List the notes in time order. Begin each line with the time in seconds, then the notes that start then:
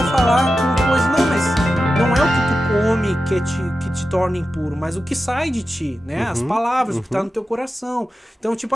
Already playing: F2 A4
0.00 E4 E6
0.07 D5
0.17 F2 F3, kick, closed hi-hat
0.22 D6
0.27 E5
0.37 C4 G5 C6, closed hi-hat
0.47 E5
0.57 F2 F3 A4 E6, closed hi-hat
0.76 F2 A4 C5, kick, closed hi-hat
0.82 F6
0.87 F4
0.97 F2 E4 A4, closed hi-hat
1.17 E2 A4 D5, snare, closed hi-hat
1.27 F2
1.36 E4 C5, closed hi-hat
1.46 A4
1.57 F2 F3 C6, kick, snare
1.66 C5
1.76 F2 C4 E6, mid tom
1.86 A4
1.96 F2 F3 D5 G6, floor tom
2.06 C5
2.16 F1 F2 F3 C4 A4 F6, kick, crash
2.23 A4 C5
2.27 F5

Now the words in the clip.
a falar com coisas, não, mas não é o que tu come que te, que te torna impuro, mas o que sai de ti, né? As Uhum, palavras, o que tá no teu coração. Então, tipo,